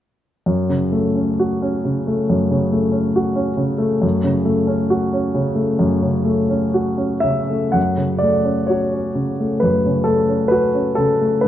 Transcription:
0.46 F#2
0.69 C#3
0.92 A3
1.16 C#4
1.40 F#4
1.62 C#4
1.85 C#3
2.07 A3
2.29 F#2
2.51 C#3
2.72 A3
2.92 C#4
3.16 F#4
3.36 C#4
3.57 C#3
3.78 A3
4.02 F#2
4.24 C#3
4.45 A3
4.67 C#4
4.90 F#4
5.13 C#4
5.35 C#3
5.55 A3
5.79 F#2
6.02 C#3
6.25 A3
6.50 C#4
6.74 F#4
6.98 C#4
7.20 C#3 E5
7.50 A3
7.72 F#2 F#5
7.97 C#3
8.19 A3 D5
8.44 C#4
8.67 F#4 C#5
8.94 C#4
9.15 C#3
9.40 A3
9.60 F#2 B4
9.86 C#3
10.04 A3 A4
10.29 C#4
10.48 F#4 B4
10.74 C#4
10.95 C#3 A4
11.21 A3
11.41 G#2 B4

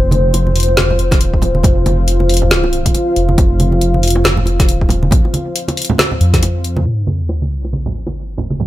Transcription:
Already playing: F1 F4 C5 F5
0.11 closed hi-hat, high conga
0.34 F1, closed hi-hat, high bongo
0.47 high conga
0.56 open hi-hat
0.60 closed hi-hat
0.63 closed hi-hat
0.68 high bongo
0.77 snare, high conga
0.90 low conga
0.99 closed hi-hat
1.11 kick, snare, closed hi-hat, high bongo, high conga
1.21 D#1, closed hi-hat
1.34 kick
1.42 closed hi-hat, high bongo, low conga
1.55 high conga
1.63 F1, kick, closed hi-hat, low conga
1.86 closed hi-hat, high bongo, high conga
2.08 closed hi-hat
2.20 high bongo, high conga
2.29 open hi-hat
2.34 closed hi-hat
2.37 closed hi-hat
2.42 low conga
2.51 snare, high conga
2.64 high bongo
2.73 closed hi-hat
2.86 kick, closed hi-hat, high conga
2.94 closed hi-hat, high bongo
3.16 F1, closed hi-hat
3.29 high conga
3.38 F1, kick, closed hi-hat, high bongo
3.60 closed hi-hat, high conga
3.72 high bongo
3.81 F1, closed hi-hat
3.94 high conga
4.03 open hi-hat
4.08 closed hi-hat
4.10 closed hi-hat
4.15 high bongo
4.24 snare, high conga
4.37 low conga
4.46 closed hi-hat, high bongo
4.59 kick, snare, closed hi-hat, high conga
4.68 D#1, closed hi-hat
4.81 kick
4.89 closed hi-hat, high bongo, low conga
5.03 high conga
5.11 kick, closed hi-hat, low conga
5.25 high bongo
5.34 closed hi-hat, high conga
5.56 closed hi-hat
5.68 closed hi-hat, high bongo, high conga
5.77 open hi-hat
5.82 closed hi-hat
5.85 closed hi-hat
5.90 low conga
5.98 snare, high bongo, high conga
6.12 low conga
6.21 F2, closed hi-hat
6.33 kick, snare, closed hi-hat, high conga
6.43 closed hi-hat, high bongo
6.64 closed hi-hat
6.77 high bongo, high conga
6.86 A#3 F4 C5, high bongo, sub drop
7.07 high conga
7.29 high bongo
7.42 high conga
7.51 open hi-hat
7.65 high bongo
7.73 high conga
7.86 low conga
8.07 high bongo, high conga
8.38 high bongo, low conga
8.50 high conga
8.60 low conga

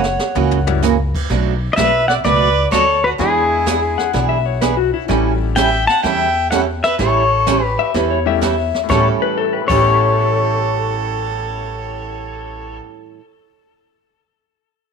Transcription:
Already playing: F#1 C#5 F#5
0.04 snare
0.19 snare
0.35 C#2 C#3 E3 A#3 C#4 F#4, floor tom
0.51 floor tom
0.67 G3 A#3 C#4 E4 F#4, floor tom
0.83 C#3 E3 A#3 C#4 F#4, snare, hi-hat pedal
1.15 kick, crash
1.30 B1 B2 F#3 A3 D4 F#4, brush sweep, kick, snare
1.73 B2 F#3 B4 D#5 E5
1.77 B1 A3 D4 F#4, kick, snare, hi-hat pedal
2.08 D5 F#5, snare
2.24 C#2 B2 F#3 A3 D4 F#4 B4 D5, brush sweep, kick, snare
2.71 D2 B2 F#3 A3 D4 F#4 A4 C#5, kick, snare, hi-hat pedal
3.04 F#4 B4
3.18 E2 E3 G#3 B3 D4 E4 G#4, brush sweep, kick, snare
3.66 E3 B3 D4 G#4, kick, snare, hi-hat pedal
3.98 F#5, snare
4.13 B1 E3 B3 D4 G#4, brush sweep, kick, snare
4.29 E5
4.46 C#5
4.61 E3 B3 D4 G#4 B4, kick, snare, hi-hat pedal
4.77 F#4
4.94 E4
5.08 A1 E3 G3 A3 C#4 E4 G4 A4, brush sweep, kick, snare
5.56 E3 G3 C#4 E4 A4 E5 G5, kick, snare, hi-hat pedal
5.87 F#5 A5, snare
6.04 E2 E3 G3 C#4 E4 A4 E5 G5, brush sweep, kick, snare
6.51 E3 G3 C#4 E4 A4 C#5 F#5, kick, snare, hi-hat pedal
6.83 B4 E5, snare
6.99 A1 E3 G3 C#4 E4 A4 C#5, brush sweep, kick, snare
7.47 E3 G3 C#4 E4 A4, kick, snare, hi-hat pedal
7.64 G4 B4
7.79 E5
7.94 E2 E3 G3 C#4 E4 A4 B4, brush sweep, kick, snare
8.11 C#5
8.26 G3 A3 C#4 E4 G4 E5
8.41 E3 G3 C#4 E4 A4 E5, kick, snare, hi-hat pedal
8.74 snare
8.84 A2 A3
8.89 A1 A2 E3 G3 B3 C#4 E4 A4 C#5, kick, snare
8.95 G4
9.22 B4
9.37 A4 B4
9.44 E5
9.53 B4 G5
9.62 A2 B5
9.67 A1 A2 E3 G3 A3 B3 C#4 A4 C#5, kick, crash
9.71 C#4 E4 A4 E6
9.76 G4
9.83 G6
9.94 B6

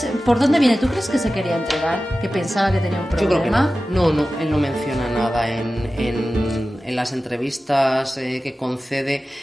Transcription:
Already playing: A4
0.06 A3 D4 F4 A4, darbuka tek
0.26 A1 F4 A#4, darbuka dum
0.43 G4 A#4
0.47 A3 D4 F4 A4, darbuka tek
0.65 A3 D4 F4 G4 A4 A#4, darbuka tek
0.75 darbuka tek
0.83 E2 A#4 C#5, darbuka dum
1.07 A#3 E4 G4 A#4 D5, darbuka tek
1.17 darbuka tek
1.26 A#2 A#4 E5, darbuka tek
1.34 D5 F5
1.42 A#4 E5
1.49 A#3 E4 G4 A#4, darbuka tek
1.59 darbuka tek
1.68 E2, darbuka tek
1.91 A#3 E4 G4 A#4, darbuka tek
2.10 A#2, darbuka dum
2.31 A#3 E4 G4 A#4, darbuka tek
2.48 A#3 E4 G4 A#4, darbuka tek
2.59 darbuka tek
2.67 G2 D5 F5, darbuka dum
2.90 A#3 D4 G4 A4 A#4 C#5, darbuka tek
3.01 darbuka tek
3.09 D2 A#4 D5, darbuka tek
3.32 A#3 D4 G4 A4 A#4 C#5, darbuka tek
3.43 darbuka tek
3.52 G2 A#4 D5, darbuka tek
3.64 darbuka tek
3.74 A#3 D4 F4 G4 A4 A#4, darbuka tek
3.93 D2 G4 A#4, darbuka dum
4.14 A#3 D4 G4 A#4 D5, darbuka tek
4.31 A#3 D4 G4 A#4 C#5 E5, darbuka tek
4.42 darbuka tek
4.51 D2 A4 D5, darbuka dum
4.72 A3 D4 F4 A4, darbuka tek
4.84 darbuka tek
4.93 A1, darbuka tek
5.05 darbuka tek
5.15 A3 D4 F4 A4
5.26 darbuka tek
5.35 D2, darbuka tek
5.57 A3 D4 F4 A4, darbuka tek
5.68 darbuka tek
5.77 A1, darbuka dum
5.97 A3 D4 F4 A4, darbuka tek
6.06 darbuka tek
6.14 A3 D4 F4 A4, darbuka tek
6.24 darbuka tek
6.33 D2 A3 D4 F#4 A4 D5, darbuka dum

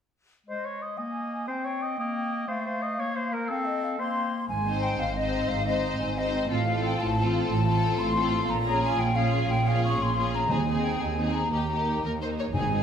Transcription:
0.46 G#3 C5 D#5
0.65 C#5
0.82 D#5
0.97 A#3 D#5 G#5
1.47 C4 C5 G5
1.64 C#5
1.82 D#5
1.98 A#3 D#5
2.46 A3 C5 F5
2.66 C5
2.82 D#5
2.99 A#3 C#5
3.16 C5
3.32 A#4
3.49 C4 A4 F5
3.65 D#5
3.83 F5
3.98 A#3 C5 F5 C6
4.49 G#1 G#2 G#5
4.66 C4 D#4 C5
4.83 G5
4.99 G#1 G#2 F5
5.17 C4 D#4 C5 D#5
5.49 G#1 G#2 F5
5.65 C4 D#4 C5 D#5
6.00 G#1 G#2 G#5
6.17 C4 D#4 C5 D#5
6.50 A1 A2 C4 F4 A4 F5
6.66 C4 F4 A4
6.84 G5
6.99 A1 A2 A5
7.16 C4 F4 A4
7.49 A1 A2 A5
7.66 C4 F4 A4
7.99 A1 A2 C6
8.16 C4 F4 A4
8.49 A#1 A#2 A#5
8.65 C#4 F4 G#4
8.83 G#5
8.99 A#1 A#2 G5
9.15 C#4 F4 G#4 F5
9.49 A#1 A#2 G5
9.66 C#4 F4 G#4 F5
9.84 C#6
9.99 A#1 A#2 C6
10.15 C#4 F4 G#4
10.34 A#5
10.49 D#2 D#3 C4 D#4 G#4 G#5
10.66 C4 D#4 G#4
10.83 G5
11.01 D#2 G#5
11.18 C4 D#4 G#4
11.33 A#5
11.51 D#2 A#3 D#4 G4 A#5
11.69 A#3 D#4 G4
12.03 D#2 A#4
12.20 A#3 D#4 C5
12.39 C#5
12.53 G#1 G#2 C4 D#4 G#4 G#5
12.71 C4 D#4 G#4

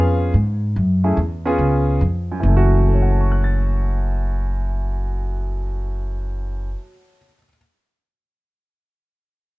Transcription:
Already playing: F2 B3 C#4 F4 G#4 B4 F5
0.34 G#2
0.76 F#2
1.04 A3 C#4 E4 G#4
1.17 E2
1.46 B3 C#4 F4 G#4
1.58 C#2
2.01 F2
2.32 F#2
2.40 F#1 E3
2.48 A3
2.57 F#4
2.87 A4
2.94 C#5
3.02 F#5
3.11 A5
3.21 C#6
3.32 F#6
3.44 A6

